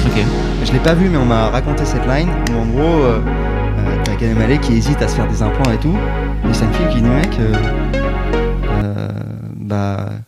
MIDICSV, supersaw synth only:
0, 0, Header, 1, 2, 480
1, 0, Start_track
1, 0, Key_signature, 6, "major"
1, 0, Tempo, 397351
1, 101, Time_signature, 4, 2, 24, 8
1, 10649, End_track
2, 0, Start_track
2, 0, Title_t, "Supersaw synth"
2, 0, Program_c, 0, 81
2, 101, Note_on_c, 0, 63, 89
2, 101, Note_on_c, 0, 66, 78
2, 101, Note_on_c, 0, 68, 80
2, 101, Note_on_c, 0, 70, 84
2, 101, Note_on_c, 0, 77, 96
2, 434, Note_off_c, 0, 63, 0
2, 434, Note_off_c, 0, 68, 0
2, 435, Note_off_c, 0, 66, 0
2, 435, Note_off_c, 0, 70, 0
2, 435, Note_off_c, 0, 77, 0
2, 464, Note_on_c, 0, 63, 96
2, 464, Note_on_c, 0, 66, 86
2, 464, Note_on_c, 0, 68, 85
2, 464, Note_on_c, 0, 70, 86
2, 464, Note_on_c, 0, 78, 108
2, 593, Note_off_c, 0, 78, 0
2, 594, Note_off_c, 0, 63, 0
2, 594, Note_off_c, 0, 66, 0
2, 594, Note_off_c, 0, 68, 0
2, 594, Note_off_c, 0, 70, 0
2, 821, Note_on_c, 0, 63, 81
2, 821, Note_on_c, 0, 66, 72
2, 821, Note_on_c, 0, 68, 77
2, 821, Note_on_c, 0, 70, 74
2, 821, Note_on_c, 0, 77, 94
2, 1033, Note_off_c, 0, 63, 0
2, 1033, Note_off_c, 0, 66, 0
2, 1033, Note_off_c, 0, 68, 0
2, 1033, Note_off_c, 0, 70, 0
2, 1033, Note_off_c, 0, 77, 0
2, 1061, Note_on_c, 0, 63, 84
2, 1061, Note_on_c, 0, 66, 77
2, 1061, Note_on_c, 0, 68, 73
2, 1061, Note_on_c, 0, 70, 74
2, 1061, Note_on_c, 0, 80, 93
2, 1196, Note_off_c, 0, 63, 0
2, 1196, Note_off_c, 0, 66, 0
2, 1196, Note_off_c, 0, 68, 0
2, 1196, Note_off_c, 0, 70, 0
2, 1196, Note_off_c, 0, 80, 0
2, 1423, Note_on_c, 0, 63, 88
2, 1423, Note_on_c, 0, 68, 79
2, 1423, Note_on_c, 0, 77, 97
2, 1424, Note_on_c, 0, 66, 82
2, 1424, Note_on_c, 0, 70, 79
2, 1634, Note_off_c, 0, 63, 0
2, 1634, Note_off_c, 0, 66, 0
2, 1634, Note_off_c, 0, 68, 0
2, 1634, Note_off_c, 0, 70, 0
2, 1634, Note_off_c, 0, 77, 0
2, 1663, Note_on_c, 0, 66, 74
2, 1664, Note_on_c, 0, 63, 79
2, 1664, Note_on_c, 0, 68, 72
2, 1664, Note_on_c, 0, 70, 77
2, 1664, Note_on_c, 0, 77, 89
2, 1793, Note_off_c, 0, 66, 0
2, 1793, Note_off_c, 0, 68, 0
2, 1794, Note_off_c, 0, 63, 0
2, 1794, Note_off_c, 0, 70, 0
2, 1794, Note_off_c, 0, 77, 0
2, 2021, Note_on_c, 0, 63, 88
2, 2021, Note_on_c, 0, 66, 77
2, 2021, Note_on_c, 0, 68, 80
2, 2021, Note_on_c, 0, 70, 81
2, 2021, Note_on_c, 0, 77, 94
2, 2354, Note_off_c, 0, 63, 0
2, 2354, Note_off_c, 0, 66, 0
2, 2354, Note_off_c, 0, 68, 0
2, 2354, Note_off_c, 0, 70, 0
2, 2354, Note_off_c, 0, 77, 0
2, 2384, Note_on_c, 0, 63, 98
2, 2384, Note_on_c, 0, 66, 93
2, 2384, Note_on_c, 0, 68, 89
2, 2384, Note_on_c, 0, 70, 89
2, 2384, Note_on_c, 0, 78, 109
2, 2513, Note_off_c, 0, 66, 0
2, 2514, Note_off_c, 0, 63, 0
2, 2514, Note_off_c, 0, 68, 0
2, 2514, Note_off_c, 0, 70, 0
2, 2514, Note_off_c, 0, 78, 0
2, 2741, Note_on_c, 0, 63, 82
2, 2741, Note_on_c, 0, 66, 75
2, 2741, Note_on_c, 0, 68, 78
2, 2741, Note_on_c, 0, 70, 77
2, 2741, Note_on_c, 0, 77, 90
2, 2953, Note_off_c, 0, 63, 0
2, 2953, Note_off_c, 0, 66, 0
2, 2953, Note_off_c, 0, 68, 0
2, 2953, Note_off_c, 0, 70, 0
2, 2953, Note_off_c, 0, 77, 0
2, 2980, Note_on_c, 0, 63, 81
2, 2980, Note_on_c, 0, 66, 75
2, 2980, Note_on_c, 0, 68, 75
2, 2980, Note_on_c, 0, 70, 74
2, 2980, Note_on_c, 0, 80, 94
2, 3116, Note_off_c, 0, 63, 0
2, 3116, Note_off_c, 0, 66, 0
2, 3116, Note_off_c, 0, 68, 0
2, 3116, Note_off_c, 0, 70, 0
2, 3116, Note_off_c, 0, 80, 0
2, 3344, Note_on_c, 0, 63, 85
2, 3344, Note_on_c, 0, 66, 82
2, 3344, Note_on_c, 0, 68, 79
2, 3344, Note_on_c, 0, 70, 84
2, 3344, Note_on_c, 0, 77, 94
2, 3554, Note_off_c, 0, 63, 0
2, 3554, Note_off_c, 0, 66, 0
2, 3554, Note_off_c, 0, 68, 0
2, 3554, Note_off_c, 0, 70, 0
2, 3554, Note_off_c, 0, 77, 0
2, 3584, Note_on_c, 0, 63, 79
2, 3584, Note_on_c, 0, 66, 72
2, 3584, Note_on_c, 0, 68, 73
2, 3584, Note_on_c, 0, 70, 75
2, 3584, Note_on_c, 0, 77, 89
2, 3687, Note_off_c, 0, 63, 0
2, 3687, Note_off_c, 0, 66, 0
2, 3687, Note_off_c, 0, 68, 0
2, 3687, Note_off_c, 0, 70, 0
2, 3687, Note_off_c, 0, 77, 0
2, 3941, Note_on_c, 0, 61, 90
2, 3941, Note_on_c, 0, 68, 81
2, 3941, Note_on_c, 0, 70, 82
2, 3941, Note_on_c, 0, 71, 78
2, 3941, Note_on_c, 0, 78, 97
2, 4275, Note_off_c, 0, 61, 0
2, 4275, Note_off_c, 0, 68, 0
2, 4275, Note_off_c, 0, 70, 0
2, 4275, Note_off_c, 0, 71, 0
2, 4275, Note_off_c, 0, 78, 0
2, 4303, Note_on_c, 0, 61, 101
2, 4303, Note_on_c, 0, 70, 89
2, 4303, Note_on_c, 0, 71, 88
2, 4304, Note_on_c, 0, 68, 87
2, 4304, Note_on_c, 0, 80, 109
2, 4433, Note_off_c, 0, 61, 0
2, 4433, Note_off_c, 0, 68, 0
2, 4433, Note_off_c, 0, 70, 0
2, 4433, Note_off_c, 0, 71, 0
2, 4433, Note_off_c, 0, 80, 0
2, 4660, Note_on_c, 0, 61, 80
2, 4660, Note_on_c, 0, 68, 81
2, 4660, Note_on_c, 0, 70, 76
2, 4660, Note_on_c, 0, 71, 75
2, 4660, Note_on_c, 0, 78, 92
2, 4872, Note_off_c, 0, 61, 0
2, 4873, Note_off_c, 0, 68, 0
2, 4873, Note_off_c, 0, 70, 0
2, 4873, Note_off_c, 0, 71, 0
2, 4873, Note_off_c, 0, 78, 0
2, 4900, Note_on_c, 0, 61, 83
2, 4900, Note_on_c, 0, 68, 78
2, 4900, Note_on_c, 0, 70, 75
2, 4900, Note_on_c, 0, 71, 79
2, 4901, Note_on_c, 0, 82, 93
2, 5036, Note_off_c, 0, 61, 0
2, 5036, Note_off_c, 0, 68, 0
2, 5036, Note_off_c, 0, 70, 0
2, 5036, Note_off_c, 0, 71, 0
2, 5036, Note_off_c, 0, 82, 0
2, 5264, Note_on_c, 0, 61, 91
2, 5264, Note_on_c, 0, 68, 82
2, 5264, Note_on_c, 0, 70, 78
2, 5264, Note_on_c, 0, 71, 85
2, 5264, Note_on_c, 0, 78, 95
2, 5474, Note_off_c, 0, 61, 0
2, 5474, Note_off_c, 0, 68, 0
2, 5474, Note_off_c, 0, 70, 0
2, 5474, Note_off_c, 0, 78, 0
2, 5475, Note_off_c, 0, 71, 0
2, 5504, Note_on_c, 0, 61, 85
2, 5504, Note_on_c, 0, 68, 74
2, 5504, Note_on_c, 0, 70, 76
2, 5504, Note_on_c, 0, 71, 74
2, 5504, Note_on_c, 0, 78, 89
2, 5634, Note_off_c, 0, 61, 0
2, 5634, Note_off_c, 0, 68, 0
2, 5634, Note_off_c, 0, 70, 0
2, 5634, Note_off_c, 0, 71, 0
2, 5634, Note_off_c, 0, 78, 0
2, 5861, Note_on_c, 0, 68, 82
2, 5861, Note_on_c, 0, 71, 82
2, 5862, Note_on_c, 0, 61, 88
2, 5862, Note_on_c, 0, 70, 81
2, 5862, Note_on_c, 0, 78, 96
2, 6195, Note_off_c, 0, 61, 0
2, 6195, Note_off_c, 0, 68, 0
2, 6195, Note_off_c, 0, 70, 0
2, 6195, Note_off_c, 0, 71, 0
2, 6195, Note_off_c, 0, 78, 0
2, 6224, Note_on_c, 0, 70, 89
2, 6224, Note_on_c, 0, 71, 85
2, 6224, Note_on_c, 0, 80, 106
2, 6225, Note_on_c, 0, 61, 96
2, 6225, Note_on_c, 0, 68, 88
2, 6354, Note_off_c, 0, 61, 0
2, 6354, Note_off_c, 0, 68, 0
2, 6354, Note_off_c, 0, 70, 0
2, 6354, Note_off_c, 0, 71, 0
2, 6354, Note_off_c, 0, 80, 0
2, 6581, Note_on_c, 0, 61, 85
2, 6581, Note_on_c, 0, 68, 78
2, 6581, Note_on_c, 0, 70, 77
2, 6581, Note_on_c, 0, 71, 78
2, 6581, Note_on_c, 0, 78, 93
2, 6793, Note_off_c, 0, 61, 0
2, 6793, Note_off_c, 0, 68, 0
2, 6793, Note_off_c, 0, 70, 0
2, 6793, Note_off_c, 0, 71, 0
2, 6793, Note_off_c, 0, 78, 0
2, 6821, Note_on_c, 0, 61, 87
2, 6821, Note_on_c, 0, 68, 75
2, 6821, Note_on_c, 0, 70, 80
2, 6821, Note_on_c, 0, 71, 75
2, 6822, Note_on_c, 0, 82, 94
2, 6956, Note_off_c, 0, 61, 0
2, 6956, Note_off_c, 0, 68, 0
2, 6956, Note_off_c, 0, 70, 0
2, 6956, Note_off_c, 0, 71, 0
2, 6956, Note_off_c, 0, 82, 0
2, 7184, Note_on_c, 0, 61, 92
2, 7184, Note_on_c, 0, 68, 81
2, 7184, Note_on_c, 0, 70, 83
2, 7184, Note_on_c, 0, 71, 80
2, 7184, Note_on_c, 0, 78, 98
2, 7395, Note_off_c, 0, 61, 0
2, 7395, Note_off_c, 0, 68, 0
2, 7395, Note_off_c, 0, 70, 0
2, 7395, Note_off_c, 0, 71, 0
2, 7395, Note_off_c, 0, 78, 0
2, 7424, Note_on_c, 0, 61, 82
2, 7424, Note_on_c, 0, 68, 78
2, 7424, Note_on_c, 0, 70, 73
2, 7424, Note_on_c, 0, 71, 75
2, 7424, Note_on_c, 0, 78, 92
2, 7554, Note_off_c, 0, 61, 0
2, 7554, Note_off_c, 0, 68, 0
2, 7554, Note_off_c, 0, 70, 0
2, 7554, Note_off_c, 0, 71, 0
2, 7554, Note_off_c, 0, 78, 0
2, 7781, Note_on_c, 0, 63, 86
2, 7781, Note_on_c, 0, 66, 83
2, 7781, Note_on_c, 0, 68, 82
2, 7781, Note_on_c, 0, 73, 81
2, 7781, Note_on_c, 0, 77, 95
2, 8114, Note_off_c, 0, 63, 0
2, 8114, Note_off_c, 0, 66, 0
2, 8114, Note_off_c, 0, 73, 0
2, 8114, Note_off_c, 0, 77, 0
2, 8115, Note_off_c, 0, 68, 0
2, 8144, Note_on_c, 0, 63, 95
2, 8144, Note_on_c, 0, 68, 86
2, 8144, Note_on_c, 0, 73, 91
2, 8145, Note_on_c, 0, 66, 87
2, 8145, Note_on_c, 0, 78, 103
2, 8274, Note_off_c, 0, 63, 0
2, 8274, Note_off_c, 0, 66, 0
2, 8274, Note_off_c, 0, 68, 0
2, 8274, Note_off_c, 0, 73, 0
2, 8274, Note_off_c, 0, 78, 0
2, 8501, Note_on_c, 0, 63, 82
2, 8501, Note_on_c, 0, 66, 75
2, 8501, Note_on_c, 0, 68, 76
2, 8501, Note_on_c, 0, 73, 81
2, 8501, Note_on_c, 0, 77, 95
2, 8713, Note_off_c, 0, 63, 0
2, 8713, Note_off_c, 0, 66, 0
2, 8713, Note_off_c, 0, 68, 0
2, 8713, Note_off_c, 0, 73, 0
2, 8713, Note_off_c, 0, 77, 0
2, 8741, Note_on_c, 0, 63, 86
2, 8741, Note_on_c, 0, 66, 75
2, 8741, Note_on_c, 0, 68, 73
2, 8741, Note_on_c, 0, 73, 75
2, 8741, Note_on_c, 0, 80, 92
2, 8876, Note_off_c, 0, 63, 0
2, 8876, Note_off_c, 0, 66, 0
2, 8876, Note_off_c, 0, 68, 0
2, 8876, Note_off_c, 0, 73, 0
2, 8876, Note_off_c, 0, 80, 0
2, 9103, Note_on_c, 0, 68, 81
2, 9104, Note_on_c, 0, 63, 86
2, 9104, Note_on_c, 0, 66, 81
2, 9104, Note_on_c, 0, 73, 78
2, 9104, Note_on_c, 0, 77, 98
2, 9314, Note_off_c, 0, 63, 0
2, 9314, Note_off_c, 0, 66, 0
2, 9314, Note_off_c, 0, 68, 0
2, 9314, Note_off_c, 0, 73, 0
2, 9314, Note_off_c, 0, 77, 0
2, 9344, Note_on_c, 0, 63, 81
2, 9344, Note_on_c, 0, 66, 76
2, 9344, Note_on_c, 0, 68, 75
2, 9344, Note_on_c, 0, 73, 74
2, 9344, Note_on_c, 0, 77, 89
2, 9474, Note_off_c, 0, 63, 0
2, 9474, Note_off_c, 0, 66, 0
2, 9474, Note_off_c, 0, 68, 0
2, 9474, Note_off_c, 0, 73, 0
2, 9474, Note_off_c, 0, 77, 0
2, 9701, Note_on_c, 0, 63, 90
2, 9701, Note_on_c, 0, 66, 80
2, 9701, Note_on_c, 0, 68, 85
2, 9701, Note_on_c, 0, 73, 82
2, 9701, Note_on_c, 0, 77, 98
2, 10035, Note_off_c, 0, 63, 0
2, 10035, Note_off_c, 0, 66, 0
2, 10035, Note_off_c, 0, 68, 0
2, 10035, Note_off_c, 0, 73, 0
2, 10035, Note_off_c, 0, 77, 0
2, 10064, Note_on_c, 0, 63, 100
2, 10064, Note_on_c, 0, 66, 89
2, 10064, Note_on_c, 0, 68, 89
2, 10064, Note_on_c, 0, 73, 91
2, 10064, Note_on_c, 0, 78, 108
2, 10194, Note_off_c, 0, 63, 0
2, 10194, Note_off_c, 0, 66, 0
2, 10194, Note_off_c, 0, 68, 0
2, 10194, Note_off_c, 0, 73, 0
2, 10194, Note_off_c, 0, 78, 0
2, 10421, Note_on_c, 0, 63, 81
2, 10421, Note_on_c, 0, 66, 76
2, 10421, Note_on_c, 0, 68, 77
2, 10421, Note_on_c, 0, 73, 76
2, 10421, Note_on_c, 0, 77, 89
2, 10633, Note_off_c, 0, 63, 0
2, 10633, Note_off_c, 0, 66, 0
2, 10633, Note_off_c, 0, 68, 0
2, 10633, Note_off_c, 0, 73, 0
2, 10633, Note_off_c, 0, 77, 0
2, 10649, End_track
0, 0, End_of_file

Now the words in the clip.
Ok. je l'ai pas vu mais on m'a raconté cette line où en gros euh, euh, t'as Gad Elmaleh qui hésite à se faire des implants et tout et Seinfeld qui dit mec bah